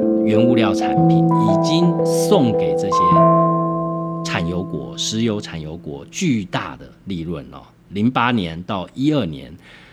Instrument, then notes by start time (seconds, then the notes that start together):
steel tongue drum
Already playing: C5
0.02 E4
0.34 C5
0.49 E4
0.81 F#5
0.97 E3 E4
1.31 B5
1.48 E5 G5
1.82 G5
1.99 B4
2.35 G5
2.54 B4
2.92 C6
3.11 E3 E4
3.16 E5